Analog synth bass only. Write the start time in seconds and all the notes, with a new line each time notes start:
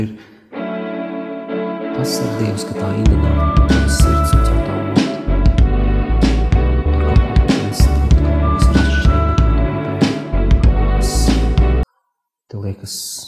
3.06 D2
3.57 C#2
4.00 D2
4.33 A1
5.27 F#1
5.58 G1
6.09 A1
6.53 B1
6.85 D2
7.80 C#2
8.11 D2
8.62 C#2
9.05 D2
9.38 A1
10.33 F#1
10.64 G1
11.14 A1
11.58 B1